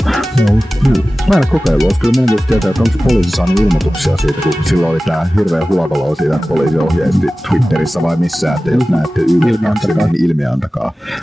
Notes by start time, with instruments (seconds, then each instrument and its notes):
0.00 kick, closed hi-hat, shaker
0.14 synth arpeggio sound F#4, closed hi-hat, low woodblock, shaker
0.23 synth arpeggio sound F#4, closed hi-hat, shaker
0.37 synth arpeggio sound F#4, closed hi-hat, shaker
0.47 kick, cross-stick, closed hi-hat, low woodblock, shaker
0.61 closed hi-hat, shaker
0.71 sub bass F#1, synth arpeggio sound F#5, closed hi-hat, shaker
0.85 sub bass E1, closed hi-hat, mid tom, low woodblock, shaker
0.95 synth arpeggio sound A4, kick, closed hi-hat, shaker
1.09 sub bass F#1
1.18 sub bass F#1, synth arpeggio sound F#4, closed hi-hat, low woodblock, shaker
1.32 synth arpeggio sound F#4, closed hi-hat, shaker
1.42 synth arpeggio sound F#4, kick, cross-stick, closed hi-hat, shaker
1.57 low woodblock
1.66 sub bass E1, closed hi-hat, shaker
1.80 sub bass F#1, synth arpeggio sound F#5, closed hi-hat, shaker
1.90 kick, closed hi-hat, low woodblock, shaker
2.04 synth arpeggio sound A4, closed hi-hat, shaker
2.14 closed hi-hat, shaker
2.28 synth arpeggio sound F#4, closed hi-hat, low woodblock, shaker
2.38 synth arpeggio sound F#4, kick, cross-stick, closed hi-hat, shaker
2.52 sub bass F#1, synth arpeggio sound F#4, closed hi-hat, mid tom, shaker
2.62 closed hi-hat, low woodblock, shaker
2.75 sub bass F#2, closed hi-hat, mid tom, shaker
2.85 synth arpeggio sound F#5, kick, closed hi-hat, shaker
2.99 sub bass F#1, mid tom, low woodblock, shaker
3.09 sub bass F#1, synth arpeggio sound A4, closed hi-hat, shaker
3.23 closed hi-hat, shaker
3.33 synth arpeggio sound F#4, kick, cross-stick, closed hi-hat, low woodblock, shaker
3.47 synth arpeggio sound F#4, closed hi-hat
3.57 sub bass E1, synth arpeggio sound F#4, closed hi-hat, shaker
3.70 sub bass F#1, closed hi-hat, low woodblock, shaker
3.81 kick, closed hi-hat, mid tom, shaker
3.95 synth arpeggio sound F#5, closed hi-hat, shaker
4.04 sub bass F#2, closed hi-hat, low woodblock, shaker
4.18 sub bass E1, synth arpeggio sound A4, closed hi-hat, shaker
4.28 cross-stick, closed hi-hat, shaker
4.42 synth arpeggio sound F#4, closed hi-hat, low woodblock, shaker
4.52 synth arpeggio sound F#4, closed hi-hat, shaker
4.65 sub bass C#2, synth arpeggio sound F#4, closed hi-hat, mid tom, shaker
4.76 synth arpeggio sound F#4, shaker
4.90 sub bass F#1
5.00 sub bass F#1, low woodblock, shaker
5.14 synth arpeggio sound F#5, shaker
5.24 shaker
5.37 synth arpeggio sound A4, shaker
5.47 sub bass E1, shaker
5.61 sub bass F#1, synth arpeggio sound F#4, low woodblock, shaker
5.71 synth arpeggio sound F#4, shaker
5.85 synth arpeggio sound F#4
5.95 low woodblock, shaker
6.09 shaker
6.19 synth arpeggio sound F#5, shaker
6.33 sub bass F#1, mid tom, shaker
6.43 synth arpeggio sound A4, shaker
6.56 sub bass F#2, mid tom, low woodblock, shaker
6.66 synth arpeggio sound F#4, shaker
6.80 sub bass F#1, synth arpeggio sound F#4, mid tom
6.90 sub bass F#1, synth arpeggio sound F#4, low woodblock, shaker
7.05 shaker
7.14 shaker
7.28 synth arpeggio sound F#5, shaker
7.38 sub bass E1, shaker
7.51 sub bass F#1, synth arpeggio sound A4, low woodblock, shaker
7.61 mid tom, shaker
7.76 synth arpeggio sound F#4, low woodblock
7.85 synth arpeggio sound F#4, shaker
7.99 synth arpeggio sound F#4, shaker
8.09 shaker
8.23 shaker
8.33 sub bass F#1, synth arpeggio sound F#5, shaker
8.46 sub bass E1, mid tom, shaker
8.56 synth arpeggio sound A4, shaker
8.71 sub bass F#1
8.80 sub bass F#1, synth arpeggio sound F#4, low woodblock, shaker
8.95 synth arpeggio sound F#4, shaker
9.04 synth arpeggio sound F#4, shaker
9.18 shaker
9.28 sub bass E1, shaker
9.42 sub bass F#1, synth arpeggio sound F#5, low woodblock, shaker
9.53 shaker
9.66 synth arpeggio sound A4
9.76 low woodblock, shaker
9.89 synth arpeggio sound F#4, shaker
10.00 synth arpeggio sound F#4, shaker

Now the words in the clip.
muulla. Joo. Mä en kokeillut, olisi kyllä mielenkiintoista tietää, että onko poliisi saanut ilmoituksia siitä, kun silloin oli tämä hirveä hulavalo siitä, että poliisi ohjeisti mm. Twitterissä vai missä, että jos mm. näette Uber niin ilmiä antakaa.